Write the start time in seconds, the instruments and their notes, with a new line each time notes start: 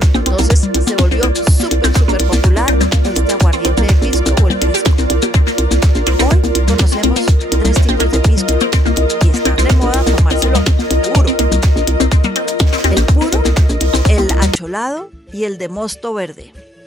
Already playing: ambient pad F4 A#4 D5
0.01 kick, snare, closed hi-hat, maracas
0.14 fm bass A#1, synth arpeggio sound C4, high conga, claves, maracas
0.26 fm bass C2, synth arpeggio sound C4, closed hi-hat
0.38 fm bass C2, synth arpeggio sound A#3, closed hi-hat, maracas
0.50 kick, closed hi-hat, maracas
0.63 low conga, maracas
0.74 fm bass C2, closed hi-hat
0.87 closed hi-hat, high conga, maracas
0.98 synth arpeggio sound C4, kick, snare, closed hi-hat, claves, maracas
1.11 fm bass C2, synth arpeggio sound C4, maracas
1.23 fm bass C2, synth arpeggio sound A#3, closed hi-hat
1.35 maracas
1.47 kick, closed hi-hat, maracas
1.59 snare, high conga, maracas
1.71 fm bass C2, closed hi-hat
1.84 fm bass C2, synth arpeggio sound C4, snare, claves, maracas
1.94 synth arpeggio sound C4, kick, snare, closed hi-hat, maracas
2.08 fm bass A#1, synth arpeggio sound A#3, maracas
2.19 fm bass C2, closed hi-hat, open hi-hat
2.32 fm bass C2, snare, high conga, maracas
2.44 kick, closed hi-hat, maracas
2.56 fm bass C2, closed hi-hat, maracas
2.68 fm bass C2, synth arpeggio sound C4, closed hi-hat, claves
2.80 fm bass D#2, synth arpeggio sound C4, snare, low conga, maracas
2.91 synth arpeggio sound A#3, kick, snare, closed hi-hat, maracas
3.04 snare, high conga, maracas
3.15 fm bass C2, closed hi-hat
3.29 maracas
3.40 kick, closed hi-hat, maracas
3.53 synth arpeggio sound C4, claves, maracas
3.65 fm bass C2, synth arpeggio sound C4, closed hi-hat
3.77 fm bass C2, synth arpeggio sound A#3, high conga, low conga, maracas
3.89 kick, snare, closed hi-hat, maracas
4.02 fm bass A#1, maracas
4.13 fm bass C2, closed hi-hat
4.26 fm bass C2, closed hi-hat, maracas
4.37 synth arpeggio sound C4, kick, closed hi-hat, claves, maracas
4.50 synth arpeggio sound C4, high conga, low conga, maracas
4.62 fm bass C2, synth arpeggio sound D4, closed hi-hat
4.74 synth arpeggio sound G4, closed hi-hat, maracas
4.85 synth arpeggio sound C4, kick, snare, closed hi-hat, maracas
4.98 fm bass C2, synth arpeggio sound C4, maracas
5.10 fm bass C2, closed hi-hat
5.22 synth arpeggio sound G4, high conga, claves, maracas
5.34 synth arpeggio sound C4, kick, closed hi-hat, claves, maracas
5.46 synth arpeggio sound A#3, snare, maracas
5.58 fm bass C2, closed hi-hat
5.71 fm bass C2, snare, high conga, maracas
5.82 kick, snare, closed hi-hat, maracas
5.95 fm bass A#1, maracas
6.06 fm bass C2, synth arpeggio sound C4, closed hi-hat, open hi-hat
6.19 fm bass C2, synth arpeggio sound C4, snare, claves, maracas
6.30 synth arpeggio sound A#3, kick, closed hi-hat, maracas
6.40 fm bass C2, ambient pad D#5, closed hi-hat, high conga
6.44 maracas
6.55 fm bass C2, closed hi-hat
6.67 fm bass D#2, snare, low conga, maracas
6.78 kick, snare, closed hi-hat, maracas
6.92 synth arpeggio sound C4, snare, maracas
7.03 fm bass C2, synth arpeggio sound C4, closed hi-hat, claves
7.16 synth arpeggio sound A#3, high conga, maracas
7.28 kick, closed hi-hat, maracas
7.41 maracas
7.52 fm bass C2, closed hi-hat
7.64 fm bass C2, low conga, maracas
7.76 synth arpeggio sound C4, kick, snare, closed hi-hat, maracas
7.89 fm bass A#1, synth arpeggio sound C4, high conga, claves, maracas
8.00 fm bass C2, synth arpeggio sound A#3, closed hi-hat
8.13 fm bass C2, closed hi-hat, maracas
8.24 kick, closed hi-hat, maracas
8.37 low conga, maracas
8.48 fm bass C2, closed hi-hat
8.61 synth arpeggio sound C4, closed hi-hat, high conga, maracas
8.72 synth arpeggio sound C4, kick, snare, closed hi-hat, claves, maracas
8.85 fm bass C2, synth arpeggio sound A#3, maracas
8.96 fm bass C2, closed hi-hat
9.10 maracas
9.21 kick, closed hi-hat, maracas
9.33 snare, high conga, maracas
9.45 fm bass C2, synth arpeggio sound C4, closed hi-hat
9.57 fm bass C2, synth arpeggio sound C4, snare, claves, maracas
9.69 synth arpeggio sound A#3, kick, snare, closed hi-hat, maracas
9.81 fm bass A#1, maracas
9.94 fm bass C2, closed hi-hat, open hi-hat
10.06 fm bass C2, snare, high conga, maracas
10.18 kick, closed hi-hat, maracas
10.30 fm bass C2, synth arpeggio sound C4, closed hi-hat, maracas
10.42 fm bass C2, synth arpeggio sound C4, closed hi-hat, claves
10.55 fm bass D#2, synth arpeggio sound A#3, snare, low conga, maracas
10.66 kick, snare, closed hi-hat, maracas
10.79 snare, high conga, maracas
10.91 fm bass C2, closed hi-hat
11.04 maracas
11.15 synth arpeggio sound C4, kick, closed hi-hat, maracas
11.27 synth arpeggio sound C4, claves, maracas
11.39 fm bass C2, synth arpeggio sound A#3, closed hi-hat
11.52 fm bass C2, high conga, low conga, maracas
11.62 kick, snare, closed hi-hat, maracas
11.76 fm bass A#1, maracas
11.87 fm bass C2, closed hi-hat
12.00 fm bass C2, synth arpeggio sound C4, closed hi-hat, maracas
12.11 synth arpeggio sound C4, kick, closed hi-hat, claves, maracas
12.24 synth arpeggio sound A#3, high conga, low conga, maracas
12.36 synth arpeggio sound C4, closed hi-hat
12.48 closed hi-hat, maracas
12.59 kick, snare, closed hi-hat, maracas
12.66 snare, closed hi-hat
12.73 synth arpeggio sound C4, snare, closed hi-hat, maracas
12.78 snare, closed hi-hat
12.84 fm bass D#2, synth arpeggio sound C4, snare, closed hi-hat
12.97 fm bass A#1, synth arpeggio sound G4, snare, closed hi-hat, high conga, claves, maracas
13.08 synth arpeggio sound C4, kick, closed hi-hat, claves, maracas
13.21 synth arpeggio sound C4, snare, maracas
13.32 fm bass C2, synth arpeggio sound C4, closed hi-hat
13.44 fm bass C2, snare, high conga, maracas
13.56 kick, snare, closed hi-hat, maracas
13.69 fm bass A#1, maracas
13.80 fm bass C2, closed hi-hat, open hi-hat
13.93 fm bass C2, synth arpeggio sound C4, snare, claves, maracas
14.05 synth arpeggio sound C4, kick, closed hi-hat, maracas
14.14 fm bass C2, synth arpeggio sound C4, ambient pad D5, high conga, maracas
14.19 closed hi-hat
14.29 fm bass C2, closed hi-hat
14.42 fm bass D#2, snare, low conga, maracas